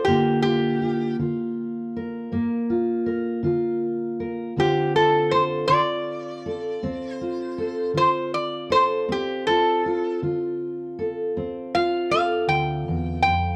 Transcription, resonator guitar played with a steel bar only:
0.05 0.41 G4 medium
0.42 1.16 G4 medium
4.60 4.95 G4 medium
4.96 5.32 A4 medium
5.31 5.67 C5 medium
5.68 7.14 D5 medium
7.14 7.91 C5 medium
7.97 8.33 C5 medium
8.34 8.70 D5 medium
8.72 9.08 C5 medium
9.12 9.46 G4 medium
9.47 10.20 A4 medium
11.75 12.10 F5 medium
12.11 12.47 F5 medium
12.49 13.21 G5 medium
13.22 13.55 G5 medium

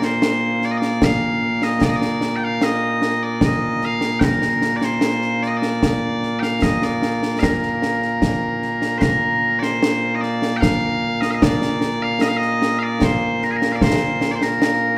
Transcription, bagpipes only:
0.00 14.97 A#2 medium
0.00 14.97 A#3 medium
0.00 0.65 C5 medium
0.65 0.71 D5 medium
0.71 0.77 D#5 medium
0.77 1.04 D5 medium
1.04 1.63 F5 medium
1.63 1.83 D#5 medium
1.83 1.89 D5 medium
1.89 1.96 D#5 medium
1.96 2.36 D5 medium
2.36 2.44 G5 medium
2.44 2.63 F5 medium
2.63 3.23 D#5 medium
3.23 3.44 D5 medium
3.44 3.85 D#5 medium
3.85 4.20 F5 loud
4.20 4.24 G5 medium
4.24 4.76 A#4 medium
4.76 4.84 D5 medium
4.84 5.43 C5 medium
5.43 5.48 D5 medium
5.48 5.57 D#5 medium
5.57 6.40 D5 medium
6.40 6.62 F5 medium
6.40 6.43 G5 medium
6.62 6.84 D#5 medium
6.84 7.39 D5 medium
7.39 7.44 F5 medium
7.44 8.98 A#4 medium
8.98 9.59 A#4 medium
8.98 9.01 C5 medium
9.59 10.15 C5 medium
9.59 9.62 D5 medium
10.15 10.21 D#5 medium
10.21 10.57 D5 medium
10.57 10.61 G5 loud
10.61 11.21 F5 loud
11.21 11.31 D#5 medium
11.31 11.43 D#5 medium
11.31 11.35 F5 medium
11.43 12.02 D5 loud
12.02 12.21 F5 loud
12.21 12.28 D#5 medium
12.28 12.37 F5 medium
12.37 12.79 D#5 loud
12.79 12.83 F5 medium
12.83 13.03 D5 medium
13.03 13.44 C5 medium
13.44 13.51 A#4 medium
13.51 13.56 G#4 medium
13.56 13.72 A#4 medium
13.72 13.82 D5 medium
13.72 13.76 F5 medium
13.82 14.31 C5 medium
14.31 14.35 D5 medium
14.35 14.43 C5 medium
14.43 14.97 A#4 medium

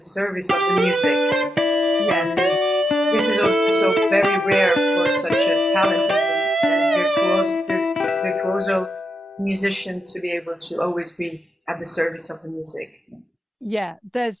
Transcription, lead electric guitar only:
0.50 0.75 G4 medium
0.78 1.27 B4 medium
1.32 1.39 C5 medium
1.58 2.07 D5 medium
2.11 2.18 E5 medium
2.38 3.20 D5 medium
3.19 3.43 B4 medium
3.46 4.01 A4 medium
4.25 4.32 G4 medium
4.52 5.06 B4 medium
5.06 5.13 C5 medium
5.33 5.81 D5 medium
5.85 6.09 D5 medium
6.11 6.98 E5 medium
6.98 7.39 D5 medium

